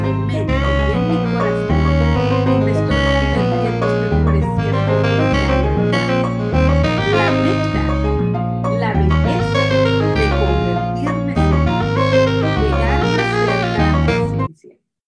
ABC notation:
X:1
M:4/4
L:1/8
Q:1/4=199
K:Ab
V:1 name="Grand piano"
[C,Cc]2 [E,Ee]2 [Ddd'] [A,Aa]2 [F,Ff]- | [F,Ff] [Ddd']2 [G,Gg] [Ddd'] [B,Bb]2 [Ccc'] | [C,Cc]2 [E,Ee]2 [Ddd'] [A,Aa]2 [F,Ff]- | [F,Ff] [Ddd']2 [G,Gg] [Ddd'] [B,Bb]2 [Ccc'] |
[C,Cc]2 [E,Ee]2 [Ddd'] [A,Aa]2 [F,Ff]- | [F,Ff] [Ddd']2 [G,Gg] [Ddd'] [B,Bb]2 [Ccc'] | [C,Cc]2 [E,Ee]2 [Ddd'] [A,Aa]2 [F,Ff]- | [F,Ff] [Ddd']2 [G,Gg] [Ddd'] [B,Bb]2 [Ccc'] |
[C,Cc]2 [E,Ee]2 [Ddd'] [A,Aa]2 [F,Ff]- | [F,Ff] [Ddd']2 [G,Gg] [Ddd'] [B,Bb]2 [Ccc'] | [C,Cc]2 [E,Ee]2 [Ddd'] [A,Aa]2 [F,Ff]- | [F,Ff] [Ddd']2 [G,Gg] [Ddd'] [B,Bb]2 [Ccc'] |]
V:2 name="Tenor saxophone"
z3 D3 _C2 | B, A,2 D3 _C2 | _C A,2 D3 C2 | B, A,3 z2 B, G, |
A, B, C D C E, A, D | C F, A, C D E G F | E6 z2 | z4 D F B d |
c B A G F4 | z3 E D F B d | c B G _G F2 B =G | A G F E D B, z2 |]
V:3 name="Fingered electric bass" clef=bass
A,,,3 D,,3 B,,,2- | B,,,3 E,,3 A,,,2- | A,,,3 D,,3 B,,,2- | B,,,3 E,,2 B,,, A,,,2- |
A,,,3 D,,3 B,,,2- | B,,,3 E,,2 B,,, A,,,2- | A,,,3 D,,3 B,,,2- | B,,,3 E,,2 B,,, A,,,2- |
A,,,3 D,,3 B,,,2- | B,,,3 E,,2 B,,, A,,,2- | A,,,3 D,,3 B,,,2- | B,,,3 E,,2 B,,, A,,,2 |]